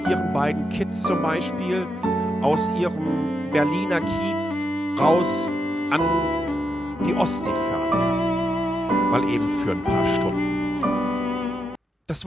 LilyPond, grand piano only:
<<
  \new Staff \with { instrumentName = "Grand piano" } { \time 4/4 \key g \major \tempo 4 = 61 <fis'' fis'''>4 <d'' d'''>4 <a' a''>8 <a' a''>4 <b' b''>8~ | <b' b''>4 <c'' c'''>4 <b' b''>4. <c'' c'''>8 | <d'' d'''>4 <b' b''>4 <g' g''>8 r8 <d'' d'''>4 | }
  \new Staff \with { instrumentName = "Grand piano" } { \time 4/4 \key g \major fis,4 <a c' d'>4 fis,4 <a c' d'>4 | g,4 <g b d'>4 d,4 <g b d'>4 | b,,4 <g b d'>4 b,,4 <g b d'>4 | }
>>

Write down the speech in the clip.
ihren beiden Kids zum Beispiel aus ihrem Berliner Kiez raus an die Ostsee fahren kann. Mal eben für ein paar Stunden das